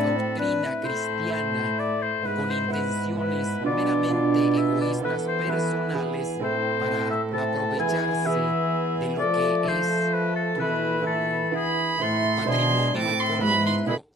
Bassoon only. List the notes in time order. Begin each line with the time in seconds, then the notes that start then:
Already playing: D4
0.16 C4
0.39 D4
0.64 E4
0.87 A3
1.33 A3
2.25 B3
2.72 B3
3.18 B3
3.65 B3
4.11 B3
5.03 B3
5.51 B3
5.97 B3
6.43 C4
7.34 C4
7.79 B3
8.27 B3
9.19 A3
9.67 A3
10.60 A3
11.06 A3
11.54 B3
12.02 E4
12.47 D4
12.95 C4
13.42 E4